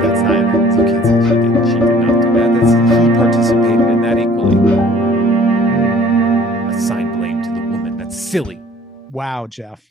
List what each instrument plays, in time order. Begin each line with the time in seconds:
Already playing: felt piano G2 G4 D5, cello A#3, ambient pad A#3 G4 D5
0.03 felt piano A#3 G4 D5
0.29 felt piano G4 D5
0.53 felt piano A#3 G4 D5
0.78 felt piano G4 D5
1.04 felt piano A#2, cello A#3, ambient pad C4 F4
1.29 felt piano F4 D5
1.54 felt piano C4 F4 D5
1.81 felt piano F4 D5
2.08 felt piano C4 F4 D5
2.34 felt piano F4 D5
2.62 felt piano A#2
2.90 felt piano F4 D5
3.18 felt piano C4 F4 D5
3.48 felt piano F4 D5
3.79 felt piano C4 F4 D5
4.10 felt piano F4 D5
4.43 felt piano G2, cello A#3, ambient pad A#3 G4 D5
4.50 felt piano G3
4.57 felt piano A#3
4.64 felt piano G4
4.71 felt piano D5
4.78 felt piano G5